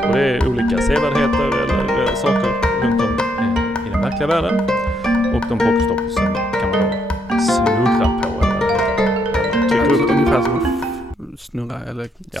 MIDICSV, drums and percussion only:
0, 0, Header, 1, 2, 480
1, 0, Start_track
1, 0, Tempo, 372439
1, 2199, Time_signature, 12, 3, 24, 8
1, 14355, End_track
2, 0, Start_track
2, 0, Title_t, "Calabash"
2, 36, Note_on_c, 9, 38, 19
2, 165, Note_off_c, 9, 38, 0
2, 169, Note_on_c, 9, 38, 61
2, 287, Note_off_c, 9, 38, 0
2, 287, Note_on_c, 9, 38, 19
2, 416, Note_off_c, 9, 38, 0
2, 525, Note_on_c, 9, 36, 73
2, 525, Note_on_c, 9, 38, 75
2, 654, Note_off_c, 9, 36, 0
2, 654, Note_off_c, 9, 38, 0
2, 881, Note_on_c, 9, 38, 45
2, 1010, Note_off_c, 9, 38, 0
2, 1115, Note_on_c, 9, 36, 50
2, 1115, Note_on_c, 9, 38, 22
2, 1237, Note_off_c, 9, 38, 0
2, 1237, Note_on_c, 9, 38, 72
2, 1244, Note_off_c, 9, 36, 0
2, 1366, Note_off_c, 9, 38, 0
2, 1600, Note_on_c, 9, 38, 52
2, 1714, Note_on_c, 9, 36, 64
2, 1729, Note_off_c, 9, 38, 0
2, 1843, Note_off_c, 9, 36, 0
2, 1959, Note_on_c, 9, 38, 61
2, 2080, Note_off_c, 9, 38, 0
2, 2080, Note_on_c, 9, 38, 21
2, 2203, Note_off_c, 9, 38, 0
2, 2203, Note_on_c, 9, 36, 73
2, 2203, Note_on_c, 9, 38, 23
2, 2322, Note_off_c, 9, 38, 0
2, 2322, Note_on_c, 9, 38, 51
2, 2332, Note_off_c, 9, 36, 0
2, 2451, Note_off_c, 9, 38, 0
2, 2561, Note_on_c, 9, 38, 20
2, 2684, Note_off_c, 9, 38, 0
2, 2684, Note_on_c, 9, 38, 64
2, 2813, Note_off_c, 9, 38, 0
2, 3041, Note_on_c, 9, 38, 57
2, 3161, Note_off_c, 9, 38, 0
2, 3161, Note_on_c, 9, 38, 22
2, 3290, Note_off_c, 9, 38, 0
2, 3395, Note_on_c, 9, 36, 80
2, 3395, Note_on_c, 9, 38, 78
2, 3524, Note_off_c, 9, 36, 0
2, 3524, Note_off_c, 9, 38, 0
2, 3640, Note_on_c, 9, 38, 22
2, 3758, Note_off_c, 9, 38, 0
2, 3758, Note_on_c, 9, 38, 46
2, 3887, Note_off_c, 9, 38, 0
2, 3997, Note_on_c, 9, 36, 55
2, 4120, Note_on_c, 9, 38, 75
2, 4126, Note_off_c, 9, 36, 0
2, 4238, Note_off_c, 9, 38, 0
2, 4238, Note_on_c, 9, 38, 24
2, 4367, Note_off_c, 9, 38, 0
2, 4596, Note_on_c, 9, 36, 70
2, 4725, Note_off_c, 9, 36, 0
2, 4843, Note_on_c, 9, 38, 69
2, 4971, Note_off_c, 9, 38, 0
2, 5075, Note_on_c, 9, 36, 79
2, 5075, Note_on_c, 9, 38, 25
2, 5195, Note_off_c, 9, 38, 0
2, 5195, Note_on_c, 9, 38, 55
2, 5204, Note_off_c, 9, 36, 0
2, 5324, Note_off_c, 9, 38, 0
2, 5439, Note_on_c, 9, 38, 21
2, 5557, Note_off_c, 9, 38, 0
2, 5557, Note_on_c, 9, 38, 59
2, 5675, Note_on_c, 9, 36, 56
2, 5686, Note_off_c, 9, 38, 0
2, 5804, Note_off_c, 9, 36, 0
2, 5916, Note_on_c, 9, 38, 59
2, 6040, Note_off_c, 9, 38, 0
2, 6040, Note_on_c, 9, 38, 22
2, 6169, Note_off_c, 9, 38, 0
2, 6277, Note_on_c, 9, 36, 75
2, 6406, Note_off_c, 9, 36, 0
2, 6514, Note_on_c, 9, 38, 22
2, 6635, Note_off_c, 9, 38, 0
2, 6635, Note_on_c, 9, 38, 47
2, 6764, Note_off_c, 9, 38, 0
2, 6868, Note_on_c, 9, 36, 58
2, 6992, Note_on_c, 9, 38, 63
2, 6997, Note_off_c, 9, 36, 0
2, 7112, Note_off_c, 9, 38, 0
2, 7112, Note_on_c, 9, 38, 21
2, 7241, Note_off_c, 9, 38, 0
2, 7471, Note_on_c, 9, 36, 67
2, 7600, Note_off_c, 9, 36, 0
2, 7709, Note_on_c, 9, 38, 56
2, 7838, Note_off_c, 9, 38, 0
2, 7954, Note_on_c, 9, 36, 60
2, 7954, Note_on_c, 9, 38, 20
2, 8072, Note_off_c, 9, 38, 0
2, 8072, Note_on_c, 9, 38, 44
2, 8083, Note_off_c, 9, 36, 0
2, 8201, Note_off_c, 9, 38, 0
2, 8307, Note_on_c, 9, 38, 18
2, 8426, Note_off_c, 9, 38, 0
2, 8426, Note_on_c, 9, 38, 60
2, 8550, Note_on_c, 9, 36, 49
2, 8555, Note_off_c, 9, 38, 0
2, 8679, Note_off_c, 9, 36, 0
2, 8786, Note_on_c, 9, 38, 53
2, 8915, Note_off_c, 9, 38, 0
2, 8915, Note_on_c, 9, 38, 19
2, 9044, Note_off_c, 9, 38, 0
2, 9152, Note_on_c, 9, 36, 71
2, 9152, Note_on_c, 9, 38, 69
2, 9281, Note_off_c, 9, 36, 0
2, 9281, Note_off_c, 9, 38, 0
2, 9394, Note_on_c, 9, 38, 22
2, 9518, Note_off_c, 9, 38, 0
2, 9518, Note_on_c, 9, 38, 49
2, 9647, Note_off_c, 9, 38, 0
2, 9765, Note_on_c, 9, 36, 53
2, 9885, Note_on_c, 9, 38, 65
2, 9894, Note_off_c, 9, 36, 0
2, 10005, Note_off_c, 9, 38, 0
2, 10005, Note_on_c, 9, 38, 22
2, 10134, Note_off_c, 9, 38, 0
2, 10245, Note_on_c, 9, 38, 56
2, 10367, Note_on_c, 9, 36, 68
2, 10374, Note_off_c, 9, 38, 0
2, 10496, Note_off_c, 9, 36, 0
2, 10607, Note_on_c, 9, 38, 76
2, 10736, Note_off_c, 9, 38, 0
2, 10841, Note_on_c, 9, 36, 74
2, 10964, Note_on_c, 9, 38, 56
2, 10970, Note_off_c, 9, 36, 0
2, 11093, Note_off_c, 9, 38, 0
2, 11202, Note_on_c, 9, 38, 19
2, 11324, Note_off_c, 9, 38, 0
2, 11324, Note_on_c, 9, 38, 66
2, 11441, Note_on_c, 9, 36, 48
2, 11453, Note_off_c, 9, 38, 0
2, 11570, Note_off_c, 9, 36, 0
2, 11684, Note_on_c, 9, 38, 58
2, 11812, Note_off_c, 9, 38, 0
2, 12041, Note_on_c, 9, 36, 71
2, 12041, Note_on_c, 9, 38, 70
2, 12170, Note_off_c, 9, 36, 0
2, 12170, Note_off_c, 9, 38, 0
2, 12280, Note_on_c, 9, 38, 22
2, 12396, Note_off_c, 9, 38, 0
2, 12396, Note_on_c, 9, 38, 49
2, 12517, Note_off_c, 9, 38, 0
2, 12517, Note_on_c, 9, 38, 23
2, 12640, Note_on_c, 9, 36, 56
2, 12645, Note_off_c, 9, 38, 0
2, 12756, Note_on_c, 9, 38, 66
2, 12769, Note_off_c, 9, 36, 0
2, 12884, Note_off_c, 9, 38, 0
2, 13112, Note_on_c, 9, 38, 51
2, 13233, Note_off_c, 9, 38, 0
2, 13233, Note_on_c, 9, 36, 64
2, 13233, Note_on_c, 9, 38, 22
2, 13362, Note_off_c, 9, 36, 0
2, 13362, Note_off_c, 9, 38, 0
2, 13473, Note_on_c, 9, 38, 64
2, 13602, Note_off_c, 9, 38, 0
2, 13709, Note_on_c, 9, 36, 58
2, 13838, Note_off_c, 9, 36, 0
2, 13951, Note_on_c, 9, 38, 55
2, 14073, Note_off_c, 9, 38, 0
2, 14073, Note_on_c, 9, 38, 19
2, 14202, Note_off_c, 9, 38, 0
2, 14312, Note_on_c, 9, 36, 51
2, 14355, Note_off_c, 9, 36, 0
2, 14355, End_track
0, 0, End_of_file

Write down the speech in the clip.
Och det är olika sevärdheter eller eh, saker runt om eh, i den verkliga världen. Och de pokestopsen kan man då snurra på eller vad det heter. Där man trycker Alltså, upp dem. Ungefär som att snurra eller Ja.